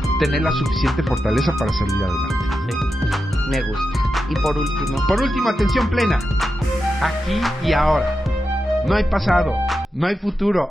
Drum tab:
HH |x-x---x----x-x-x|x-x---x---x-x-x-|x-x---x----x-x-x|x-x---xx--x-x-x-|
CP |--------x-------|--------x-----x-|--------x-------|--------x-----x-|
SD |----------r-----|----------------|----------r-----|----------------|
BD |o-----oo--o-----|o-----oo---o-o--|o-----oo--o-----|o-----oo---o-o--|

HH |----------------|----------------|
CP |--------x-------|--------------x-|
SD |----------------|----------------|
BD |o---------o-----|o-----o---o-----|